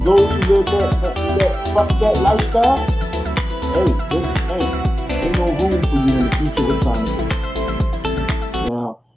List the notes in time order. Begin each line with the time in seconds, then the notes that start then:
Already playing: D3 G3 B3 E4
0.06 E5, closed hi-hat, high conga, shaker
0.18 E2 G3 E4 A4 D5 A5, open hi-hat, low conga, shaker
0.30 E2 E5, closed hi-hat, low conga, shaker
0.42 G3 E4 D5, kick, clap, closed hi-hat, shaker
0.55 E4, closed hi-hat, shaker
0.67 E2 G3 E4 F#4 A4 D5 F#5, open hi-hat, high conga, shaker
0.80 E2 E5, closed hi-hat, shaker
0.92 G3 E4 D5, kick, closed hi-hat, shaker
1.04 E5, closed hi-hat, shaker
1.16 E2 G3 E4 G4 D5 G5, open hi-hat, shaker
1.28 E2 E4, closed hi-hat, shaker
1.41 G3 E4 A4 E5, kick, clap, closed hi-hat, shaker
1.53 E5, closed hi-hat, shaker
1.65 E2 G3 E4 D5, open hi-hat, shaker
1.78 E2 E5, closed hi-hat, shaker
1.90 C3 F#3 C4 E4 F#4 B4 F#5, kick, closed hi-hat, shaker
2.03 E4, closed hi-hat, high conga, shaker
2.14 D2 F#3 C4 E4 A4 B4, open hi-hat, low conga, shaker
2.27 D2 E5, closed hi-hat, low conga, shaker
2.39 F#3 C4 E4 B4, kick, clap, closed hi-hat, shaker
2.52 E5, closed hi-hat, shaker
2.63 D2 F#3 C4 E4 A4 B4 A5, clap, open hi-hat, high conga, shaker
2.76 D2 E4, closed hi-hat, shaker
2.88 F#3 C4 E4 A4 B4, kick, closed hi-hat, shaker
3.01 E5, open hi-hat, high conga, shaker
3.13 D2 F#3 C4 E4 B4, open hi-hat, shaker
3.25 D2 E5, closed hi-hat, shaker
3.37 E4 B4 B5, kick, clap, closed hi-hat, shaker
3.49 E4, closed hi-hat, shaker
3.62 D2 F#3 C4 E4 A4 B4, open hi-hat, shaker
3.74 D2 E5, closed hi-hat, shaker
3.87 F#3 C4 E4 B4, kick, closed hi-hat, shaker
3.99 E5, closed hi-hat, high conga, shaker
4.11 D2 F#3 C4 E4 F#4 B4 F#5, open hi-hat, low conga, shaker
4.23 D2 E4, closed hi-hat, low conga, shaker
4.36 F#3 C4 E4 A4 B4, kick, clap, closed hi-hat, shaker
4.48 E5, closed hi-hat, shaker
4.60 D2 F#3 C4 E4 F#4 B4 F#5, open hi-hat, high conga, shaker
4.73 D2 E5, closed hi-hat, shaker
4.84 F#3 C4 E4 B4, kick, closed hi-hat, shaker
4.97 E4, closed hi-hat, shaker
5.09 C2 F#3 B3 C4 D4 E4 C5 D5, open hi-hat, shaker
5.22 D1 F#3 C4 E4 F#4 C5, closed hi-hat, shaker
5.34 B4, kick, clap, closed hi-hat, shaker
5.47 F#3 C4 E4 B4, closed hi-hat, shaker
5.59 D2, open hi-hat, shaker
5.71 D2 F#3 C4 D4 E4 D5, closed hi-hat, shaker
5.83 C3 G3 A3 C4 G4 A4 G5, kick, closed hi-hat, shaker
5.96 E5, closed hi-hat, high conga, shaker
6.08 A1 G3 C4 E4 A4, open hi-hat, low conga, shaker
6.20 A1 E5, closed hi-hat, low conga, shaker
6.32 G3 C4 A4, kick, clap, closed hi-hat, shaker
6.45 E4, closed hi-hat, shaker
6.57 A1 G3 C4 A4 B4 B5, clap, open hi-hat, high conga, shaker
6.70 A1 E5, closed hi-hat, shaker
6.82 E4 A4, kick, closed hi-hat, shaker
6.94 E5, open hi-hat, high conga, shaker
7.06 A1 G3 C4 A4, open hi-hat, shaker
7.19 A1 E4, closed hi-hat, shaker
7.31 G3 C4 A4 B4 C5 C6, kick, clap, closed hi-hat, shaker
7.44 E5, closed hi-hat, shaker
7.55 A1 G3 C4 E4 A4, open hi-hat, shaker
7.68 A1 E5, closed hi-hat, shaker
7.80 G3 C4 A4, kick, closed hi-hat, shaker
7.93 E4, closed hi-hat, high conga, shaker
8.04 A1 G3 C4 A4 A5, open hi-hat, low conga, shaker
8.16 A1 E5, closed hi-hat, low conga, shaker
8.29 G3 C4 E4 A4, kick, clap, closed hi-hat, shaker
8.42 E5, closed hi-hat, shaker
8.54 A1 G3 C4 F#4 A4 F#5, open hi-hat, high conga, shaker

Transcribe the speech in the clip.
those who live that that fuck that lifestyle, hey, listen, fam, ain't no room for you in the future we're trying to build. Now,